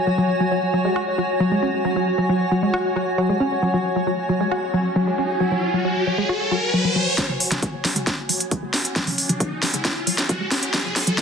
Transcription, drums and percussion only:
7.18 kick, snare, closed hi-hat
7.29 mid tom
7.40 open hi-hat
7.52 snare, closed hi-hat, mid tom
7.63 kick, closed hi-hat
7.85 snare, open hi-hat
7.96 closed hi-hat, mid tom
8.07 kick, snare, closed hi-hat
8.29 open hi-hat
8.40 closed hi-hat
8.51 kick, closed hi-hat
8.74 snare, open hi-hat
8.85 closed hi-hat
8.96 kick, snare, closed hi-hat
9.07 open hi-hat, mid tom
9.18 open hi-hat
9.29 closed hi-hat, mid tom
9.40 kick, closed hi-hat
9.63 snare, open hi-hat
9.74 closed hi-hat, mid tom
9.85 kick, snare, closed hi-hat
10.07 open hi-hat
10.18 snare, closed hi-hat
10.29 kick, closed hi-hat
10.51 snare, open hi-hat
10.63 closed hi-hat
10.74 kick, snare, closed hi-hat
10.85 mid tom
10.96 snare, open hi-hat
11.07 closed hi-hat, mid tom
11.18 kick, snare, closed hi-hat

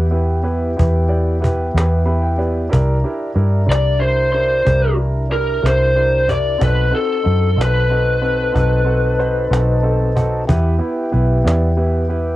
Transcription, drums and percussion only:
0.48 cajon slap
0.79 cajon bass
1.44 cajon bass
1.77 cajon slap
2.41 cajon slap
2.73 cajon bass
3.39 cajon slap
3.72 cajon slap
4.35 cajon slap
4.67 cajon bass, cajon slap
5.32 cajon slap
5.66 cajon slap
6.29 cajon bass
6.61 cajon bass
7.26 cajon slap
7.61 cajon slap
8.24 cajon slap
8.55 cajon bass, cajon slap
9.20 cajon slap
9.53 cajon slap
10.17 cajon bass
10.49 cajon bass
11.14 cajon slap
11.48 cajon slap
12.11 cajon slap

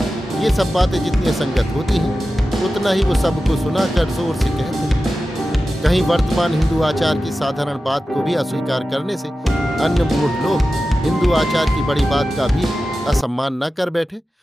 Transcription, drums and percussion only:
0.00 snare
0.30 closed hi-hat
0.49 kick
0.62 closed hi-hat
0.81 kick
0.93 closed hi-hat
1.14 kick
1.25 snare, closed hi-hat
1.57 kick, closed hi-hat
1.88 kick, closed hi-hat
2.20 closed hi-hat
2.39 kick
2.52 snare, closed hi-hat
2.83 closed hi-hat
3.02 kick
3.14 kick, closed hi-hat
3.46 kick, closed hi-hat
3.78 snare, closed hi-hat
3.97 kick
4.09 closed hi-hat
4.41 kick, closed hi-hat
4.73 closed hi-hat
4.91 kick
5.04 snare, closed hi-hat
5.35 closed hi-hat
5.55 kick
5.67 closed hi-hat
5.86 kick
5.98 closed hi-hat
6.19 kick
6.30 snare, closed hi-hat
6.62 kick, closed hi-hat
9.46 kick, closed hi-hat
9.78 closed hi-hat
9.97 kick
10.10 snare, closed hi-hat
10.41 open hi-hat
10.60 kick
10.72 closed hi-hat
10.92 kick
11.04 closed hi-hat
11.24 kick
11.35 snare, closed hi-hat
11.55 closed hi-hat
11.67 kick, closed hi-hat
11.99 kick, closed hi-hat
12.31 closed hi-hat
12.49 kick
12.62 snare, closed hi-hat
12.93 closed hi-hat
13.13 kick

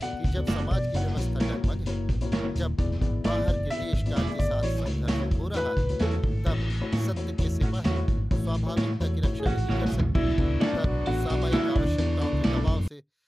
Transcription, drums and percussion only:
0.01 closed hi-hat, muted conga
0.24 kick, closed hi-hat
0.47 snare, closed hi-hat, high conga
0.58 closed hi-hat
0.71 kick, open hi-hat, high conga
0.94 closed hi-hat, muted conga
1.07 snare
1.17 closed hi-hat, muted conga
1.40 snare, closed hi-hat, high conga
1.64 kick, closed hi-hat
1.86 closed hi-hat, muted conga
2.09 kick, closed hi-hat, low conga
2.21 closed hi-hat
2.32 snare, closed hi-hat, high conga
2.56 closed hi-hat, high conga
2.78 kick, closed hi-hat, muted conga
2.91 snare
3.01 kick, closed hi-hat, muted conga
3.24 snare, closed hi-hat, high conga
3.37 snare
3.48 kick, closed hi-hat
3.70 closed hi-hat, muted conga
3.93 kick, closed hi-hat
4.06 closed hi-hat
4.16 snare, closed hi-hat, high conga
4.27 closed hi-hat
4.40 kick, closed hi-hat, high conga
4.63 closed hi-hat, muted conga
4.75 snare
4.85 closed hi-hat, muted conga
5.08 snare, closed hi-hat, high conga
5.20 snare
5.31 kick, closed hi-hat
5.54 closed hi-hat
5.77 kick, closed hi-hat, low conga
5.89 closed hi-hat
5.99 snare, closed hi-hat, high conga
6.11 closed hi-hat
6.23 kick, open hi-hat, high conga
6.46 kick, crash, muted conga
6.59 snare
6.69 closed hi-hat, muted conga
6.92 snare, closed hi-hat, high conga
7.05 snare
7.16 closed hi-hat
7.38 kick, closed hi-hat
7.61 kick, closed hi-hat
7.74 closed hi-hat
7.84 snare, closed hi-hat, high conga
7.96 closed hi-hat
8.08 kick, closed hi-hat, high conga
8.31 kick, closed hi-hat, muted conga
8.44 snare
8.54 closed hi-hat, muted conga
8.77 snare, closed hi-hat, high conga
8.89 snare
9.01 closed hi-hat
9.23 kick, closed hi-hat, muted conga
9.46 kick, closed hi-hat, low conga
9.58 closed hi-hat
9.69 snare, high conga
9.85 snare
9.93 high conga
10.00 floor tom
10.15 kick, crash, muted conga
10.28 snare
10.38 kick, ride, muted conga
10.61 snare, ride, high conga
10.73 snare
10.84 kick, ride
11.06 ride
11.30 ride
11.41 ride
11.52 snare, ride, high conga
11.63 ride
11.75 kick, open hi-hat, ride, high conga
11.98 hi-hat pedal, ride, muted conga
12.21 ride, muted conga
12.44 snare, ride, high conga
12.56 snare
12.67 kick, ride

